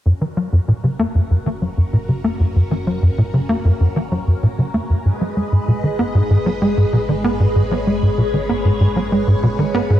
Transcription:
<<
  \new Staff \with { instrumentName = "String machine" } { \time 4/4 \key fis \mixolydian \tempo 4 = 96 << { ais'1~ | ais'1 | dis''1 | cis''1 | } \\ { <cis' fis'>1~ | <cis' fis'>1 | <gis gis' b'>1~ | <gis gis' b'>1 | } >> }
  \new Staff \with { instrumentName = "Analog synth bass" } { \clef bass \time 4/4 \key fis \mixolydian fis,16 e16 fis16 fis,16 ais,16 cis16 ais16 fis,16 fis,16 e16 fis16 fis,16 ais,16 cis16 ais16 fis,16 | fis,16 e16 fis16 fis,16 ais,16 cis16 ais16 fis,16 fis,16 e16 fis16 fis,16 ais,16 cis16 ais16 fis,16 | gis,16 fis16 gis16 gis,16 b,16 dis16 b16 gis,16 gis,16 fis16 gis16 gis,16 b,16 dis16 b16 gis,16 | gis,16 fis16 gis16 gis,16 b,16 dis16 b16 gis,16 gis,16 fis16 gis16 gis,16 b,16 dis16 b16 gis,16 | }
  \new Staff \with { instrumentName = "Synth drone" } { \clef bass \time 4/4 \key fis \mixolydian fis,,1~ | fis,,1 | gis,,1~ | gis,,1 | }
>>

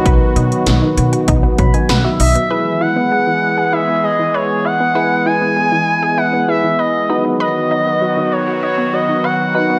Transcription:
<<
  \new Staff \with { instrumentName = "Analog synth lead" } { \time 4/4 \key e \major \tempo 4 = 98 r2. r8 e''8~ | e''8 fis''4. e''8 dis''8 cis''8 fis''8~ | fis''8 gis''4. fis''8 e''8 dis''8. r16 | dis''4. cis''8 cis''8 dis''8 fis''8 fis''8 | }
  \new Staff \with { instrumentName = "Synth keys" } { \time 4/4 \key e \major << { r2 r8 b''16 gis''16 fis''16 e''16 dis''8 | r1 | r1 | r1 | } \\ { <dis' fis' b'>2.~ <dis' fis' b'>8 r8 | <e' gis' b'>1 | <e' gis' b'>2~ <e' gis' b'>8 <e' gis' b'>4 <dis' fis' b'>8~ | <dis' fis' b'>2.~ <dis' fis' b'>8 <dis' fis' b'>8 | } >> }
  \new Staff \with { instrumentName = "Synth arpeggio sound" } { \time 4/4 \key e \major b'16 r16 dis'16 r8 dis16 r16 fis'16 dis'16 b16 fis16 dis16 b'16 fis'16 dis'16 b16 | b'16 r16 e'16 b16 gis16 e16 r16 gis'16 e'16 b16 gis16 e16 b'16 r16 e'16 b16 | b'16 r16 e'16 b16 gis16 e16 r16 gis'16 e'16 b16 gis16 e16 b'16 r16 dis'16 b16 | b'16 r16 dis'16 b16 fis16 dis16 r16 fis'16 dis'16 b16 fis16 dis16 b'16 r16 dis'16 b16 | }
  \new Staff \with { instrumentName = "Analog synth pad" } { \clef bass \time 4/4 \key e \major << { <dis fis fis'>1 | <e gis gis'>1~ | <e gis gis'>2.~ <e gis gis'>8 <dis fis fis'>8~ | <dis fis fis'>1 | } \\ { b1 | b1~ | b1~ | b1 | } >> }
  \new Staff \with { instrumentName = "Upright bass" } { \clef bass \time 4/4 \key e \major b,,16 r16 b,16 r16 b,,16 r16 b,16 r16 b,,16 r16 b,16 r16 b,,16 r16 b,,16 r16 | r1 | r1 | r1 | }
  \new DrumStaff \with { instrumentName = "Drums" } \drummode { \time 4/4 <hh bd>8 hh16 hh16 <hh sn>8 hh16 hh16 <hh bd>8 <hh bd>16 hh16 <hh sn>8 hho16 hh16 | r4 r4 r4 r4 | r4 r4 r4 r4 | r4 r4 r4 r4 | }
>>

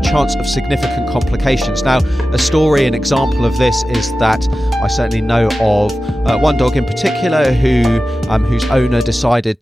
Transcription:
<<
  \new Staff \with { instrumentName = "Grand piano" } { \time 4/4 \key bes \major \tempo 4 = 77 f''4 f''4 d''4. r8 | a''2 g''2 | f''4 f''4 d''4. r8 | }
  \new Staff \with { instrumentName = "Synth pluck" } { \time 4/4 \key bes \major c''16 f''16 g''8 d''2 c''8 d''8~ | d''8 r8 c''2~ c''8 a'8~ | a'2 r4. d''8 | }
  \new Staff \with { instrumentName = "FM electric piano" } { \time 4/4 \key bes \major <g c' d' ees' a'>2.~ <g c' d' ees' a'>8 <g c' d' ees' a'>8 | <bes c' d' f' a'>1 | <bes c' d' f' g'>1 | }
  \new Staff \with { instrumentName = "French horn section" } { \time 4/4 \key bes \major <ees f a'>1 | <bes d'>1~ | <bes d'>1 | }
  \new Staff \with { instrumentName = "808-style bass" } { \clef bass \time 4/4 \key bes \major f,,8. c,8. f,,4 c,8. a,,8. | bes,,4. bes,,16 bes,,2 bes,,16 | bes,,8. bes,8. bes,,8. d,16 bes,,4. | }
  \new DrumStaff \with { instrumentName = "Drums" } \drummode { \time 4/4 <hh bd>8 hh8 <hh sn>8 <hh bd>8 hh8 <hh bd>16 ss16 <hh sn>8 hh8 | <hh bd>8 hh8 <hh sn>8 <hh bd>16 bd16 hh8 hh8 <hh sn>8 hh16 bd16 | <hh bd>8 hh8 <hh sn>8 <hh bd>8 hh8 <hh bd>8 <hh sn>8 hh8 | }
>>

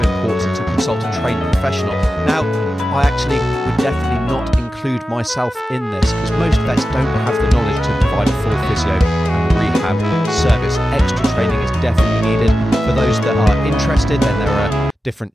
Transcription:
<<
  \new Staff \with { instrumentName = "Clean electric guitar" } { \time 6/8 \key b \mixolydian \tempo 4. = 80 b'8 a'16 fis'8 r16 a'16 cis''16 fis''16 e''16 cis''16 dis''16 | cis''16 gis'8 b'16 a'8 gis'16 a'8 r16 b'8 | b'8 a'16 fis'8 r16 a'16 cis''16 fis''16 e''16 cis''16 dis''16 | r2. |
cis''8 a'8 e''16 cis''16 b'8 a'16 cis''16 a'8 | b'16 gis'16 dis''8 cis''8 cis''16 a'16 gis'16 cis''8 r16 | b'8 gis'8 dis''16 cis''16 b'8 gis'16 b'16 gis'8 | b'16 gis'16 dis''8 cis''8 cis''16 a'16 gis'16 cis''8 r16 |
cis''8 a'8 e''16 cis''16 b'8 a'16 cis''16 a'8 | b'16 gis'16 dis''8 cis''8 cis''16 a'16 gis'16 cis''8 r16 | }
  \new Staff \with { instrumentName = "Trumpet" } { \time 6/8 \key b \mixolydian dis''8 cis''4 a'4. | e''8 dis''4 b'4 r8 | b'8 a'4 fis'4 e'8 | dis'4. b'8 a'8 gis'8 |
a'8 gis'8 gis'8 a'8 fis'8 gis'8 | a'8 b'8 cis''16. a'32 gis'8 fis'8 e'8 | gis'8 fis'8 fis'8 gis'8 e'8 fis'8~ | fis'8 a'8 b'16. e''32 dis''8 cis''8 r8 |
dis''8 cis''8 r8 e''8 dis''8 cis''8 | dis''8 cis''8 r8 b'8 a'8 gis'8 | }
  \new Staff \with { instrumentName = "Overdriven electric guitar" } { \time 6/8 \key b \mixolydian r2. | r2. | r2. | r2. |
r2. | r2. | r2. | r2. |
<a, e a cis' e'>2~ <a, e a cis' e'>8 <a, e a cis' e'>8 | <cis gis cis' e'>2~ <cis gis cis' e'>8 <cis gis cis' e'>8 | }
  \new Staff \with { instrumentName = "Clean electric guitar" } { \clef bass \time 6/8 \key b \mixolydian << { gis4 a4 a8 cis'8 | r4 gis4 gis8 e'8 | r4 cis'4 cis'8 dis'8 | r2. |
r8 gis8 cis'4 gis8 cis'8 | r8 b8 e'4 gis16 b16 b8 | r8 gis8 dis'2 | <fis b dis'>8 b8 dis'4 b8 dis'8 |
r8 gis8 cis'4 gis8 cis'8 | r8 b8 e'4 b8 e'8 | } \\ { <fis, e>8 fis4 cis4. | fis,8 fis4 cis4. | b,8 fis4 fis,4. | r2. |
a,4. e4. | cis4. e4. | e,4. fis,8 gis,8 a,8 | b,4. fis4. |
a,4. e4. | cis4. e4. | } >> }
  \new Staff \with { instrumentName = "Picked electric bass" } { \clef bass \time 6/8 \key b \mixolydian fis,8. fis,16 r16 e,16 r16 a,8 e,8. | fis,8. fis,16 r16 e,16 r16 a,8 fis,8. | b,,8. b,,16 r16 a,,16 r16 dis,8 a,,8. | r2. |
a,,4 a,16 a,,16 r16 cis,8 a,16 r16 b,,16 | cis,4 gis,,16 b,,8 gis,,16 cis,16 cis,16 dis,8 | e,4 e16 e,16 r16 gis,8 e16 r16 dis,16 | b,,4 fis,16 a,,8 fis,16 b,,16 b,,16 e,8 |
a,,4 a,16 a,,16 r16 cis,8 a,16 r16 gis,16 | cis,4 gis,,16 b,,8 gis,,16 cis,16 cis,16 cis,8 | }
  \new DrumStaff \with { instrumentName = "Drums" } \drummode { \time 6/8 <hh bd>8 hh8 hh8 <hh sn>8 hh8 hh8 | <hh bd>8 hh8 <hh bd>8 <hh sn>8 hh8 hh8 | <hh bd>8 hh8 hh8 <hh sn>8 hh8 hh8 | <cymc bd>4. r4. |
<cymc bd>8 cymr8 <bd cymr>8 <cymr sn>8 cymr8 cymr8 | <bd cymr>8 cymr8 <bd cymr>8 <cymr sn>8 cymr8 cymr8 | <cymc bd>8 cymr8 <bd cymr>8 <cymr sn>8 cymr8 cymr8 | <bd cymr>8 cymr8 <bd cymr>8 <cymr sn>8 cymr8 cymr8 |
<cymc bd>8 cymr8 <bd cymr>8 <cymr sn>8 cymr8 cymr8 | <bd cymr>8 cymr8 <bd cymr>8 <cymr sn>8 cymr8 cymr8 | }
>>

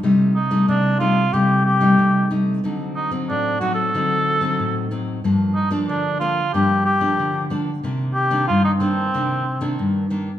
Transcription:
<<
  \new Staff \with { instrumentName = "Cor anglais" } { \time 4/4 \key g \minor \tempo 4 = 92 r8 ees'8 d'8 f'8 g'8 g'4 r8 | r8 ees'8 d'8 fis'16 a'4.~ a'16 r8 | r8 ees'8 d'8 f'8 g'8 g'4 r8 | r8 g'8 f'16 ees'16 c'4. r4 | }
  \new Staff \with { instrumentName = "Nylon-string guitar" } { \time 4/4 \key g \minor << { <g a ees'>8 r16 <g a ees'>8. <g a ees'>16 r16 <g a ees'>8. <g a ees'>8. <g a ees'>8 | <fis c' ees'>8. <fis c' ees'>8. <fis c' ees'>8 <fis c' ees'>8. <fis c' ees'>8. <fis c' ees'>8 | <f bes d'>8 r16 <f bes d'>8. <f bes d'>16 r16 <f bes d'>8 r16 <f bes d'>8. <f bes d'>16 r16 | <ees bes d'>8. <ees bes d'>8. <ees bes d'>8 <ees bes d'>8 r16 <ees bes d'>8. <ees bes d'>16 r16 | } \\ { c4 c4 c4 c4 | d4 a,4 d4 a,4 | g,4 d4 g,4 d4 | c4 g,4 c4 g,4 | } >> }
>>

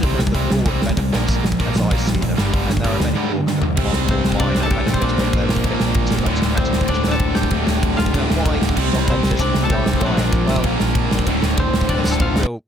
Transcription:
<<
  \new Staff \with { instrumentName = "Koto" } { \time 4/4 \key c \mixolydian \tempo 4 = 192 r1 | r1 | r1 | r4 <c' c''>4 <d' d''>8. <a' a''>16 <g' g''>8. <c' c''>16 |
<d' d''>2 r2 | r4 <c' c''>4 <d' d''>8. <a' a''>8. <g' g''>8~ | <g' g''>4. <f' f''>2 r8 | r4 <c' c''>4 <d' d''>8. <a' a''>16 <g' g''>8. <c' c''>16 |
<d' d''>2 r2 | r4 <c' c''>4 <d' d''>8. <a' a''>16 <f' f''>4 | }
  \new Staff \with { instrumentName = "Distorted electric guitar" } { \clef bass \time 4/4 \key c \mixolydian <c g c'>8 <c g>8 <c g c'>8 <c g>8 <c g c'>8 <c g>8 <c g>8 <bes, f bes>8 | <bes, f bes>8 <bes, f>8 <bes, f bes>8 <bes, f>8 <bes, f bes>8 <bes, f>8 <bes, f>8 <g, d g>8 | <g, d g>8 <g, d>8 <g, d g>8 <g, d>8 <g, d g>8 <g, d>8 <g, d>8 <g, d>8 | <c g c'>2 <c g c'>2 |
<bes, f bes>2 <bes, f bes>2 | <d, a, d>2 <d, a, d>2 | <d, a, d>2 <d, a, d>2 | <c g c'>2 <c g c'>2 |
<bes, f bes>2 <bes, f bes>2 | <d, a, d>2 <d, a, d>2 | }
  \new Staff \with { instrumentName = "Distorted electric guitar" } { \clef bass \time 4/4 \key c \mixolydian <c g c'>8 <c g>8 <c g c'>8 <c g>8 <c g c'>8 <c g>8 <c g>8 <bes, f bes>8 | <bes, f bes>8 <bes, f>8 <bes, f bes>8 <bes, f>8 <bes, f bes>8 <bes, f>8 <bes, f>8 <g, d g>8 | <g, d g>8 <g, d>8 <g, d g>8 <g, d>8 <g, d g>8 <g, d>8 <g, d>8 <g, d>8 | <c g c'>2 <c g c'>2 |
<bes, f bes>2 <bes, f bes>2 | <d, a, d>2 <d, a, d>2 | <d, a, d>2 <d, a, d>2 | <c g c'>2 <c g c'>2 |
<bes, f bes>2 <bes, f bes>2 | <d, a, d>2 <d, a, d>2 | }
  \new Staff \with { instrumentName = "Overdriven electric guitar" } { \clef bass \time 4/4 \key c \mixolydian r1 | r1 | r1 | <c g c'>1 |
<bes, f bes>1 | <d, a, d>1 | <d, a, d>1 | <c g c'>1 |
<bes, f bes>1 | <d, a, d>1 | }
  \new Staff \with { instrumentName = "Picked electric bass" } { \clef bass \time 4/4 \key c \mixolydian c,8 c,8 c,8 c,8 c,4 c,8 bes,,8 | bes,,8 bes,,8 bes,,8 bes,,8 bes,,4 bes,,8 g,,8 | g,,8 g,,8 g,,8 d,8 r2 | c,8 c,8 c,8 c,8 c,8 c,8 c,8 a,,8 |
bes,,8 bes,,8 bes,,8 bes,,8 bes,,8 bes,,8 bes,,8 bes,,8 | d,,8 d,,8 d,,8 d,,8 d,,8 d,,8 d,,8 d,,8 | d,,8 d,,8 d,,8 d,,8 d,,8 d,,8 d,,8 d,,8 | c,8 c,8 c,8 c,8 c,8 c,8 c,8 c,8 |
bes,,8 bes,,8 bes,,8 bes,,8 bes,,8 bes,,8 bes,,8 bes,,8 | d,,8 d,,8 d,,8 d,,8 d,,8 d,,8 d,,8 d,,8 | }
  \new DrumStaff \with { instrumentName = "Drums" } \drummode { \time 4/4 <hho bd>8 sn16 bd16 <hho bd>8 sn8 <hho bd>8 sn16 bd16 <hho bd>8 sn8 | <hho bd>8 sn16 bd16 <hho bd>8 sn8 <hho bd>8 sn16 bd16 <hho bd>8 sn8 | <hho bd>8 sn16 bd16 <hho bd>8 sn8 r4 sn8 tomfh8 | <cymc bd>8 sn8 <bd cymr>8 sn16 bd16 <bd cymr>8 sn8 <bd cymr>8 sn16 bd16 |
<bd cymr>8 sn8 <bd cymr>8 sn16 bd16 <bd cymr>8 sn8 <bd cymr>8 sn16 bd16 | <bd cymr>8 sn8 <bd cymr>8 sn16 bd16 <bd cymr>8 sn8 <bd cymr>8 sn16 bd16 | <bd cymr>8 sn8 <bd cymr>8 sn16 bd16 <bd cymr>8 sn8 <bd cymr>8 sn16 bd16 | <cymc bd>8 sn8 <bd cymr>8 sn16 bd16 <bd cymr>8 sn8 <bd cymr>8 sn16 bd16 |
<bd cymr>8 sn8 <bd cymr>8 sn16 bd16 <bd cymr>8 sn8 <bd cymr>8 sn16 bd16 | <bd cymr>8 sn8 <bd cymr>8 sn16 bd16 <bd cymr>8 sn8 <bd cymr>8 sn16 bd16 | }
>>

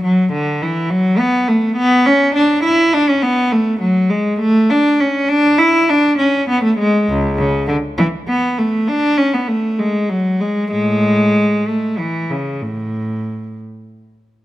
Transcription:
\new Staff \with { instrumentName = "Cello" } { \time 12/8 \key a \major \tempo 4. = 67 fis8 d8 e8 fis8 b8 a8 b8 cis'8 d'8 e'8 d'16 cis'16 b8 | a8 fis8 gis8 a8 d'8 cis'8 d'8 e'8 d'8 cis'8 b16 a16 gis8 | cis,8 cis8 d8 e8 b8 a8 d'8 cis'16 b16 a8 gis8 fis8 gis8 | <a, gis>4. a8 e8 cis8 a,4. r4. | }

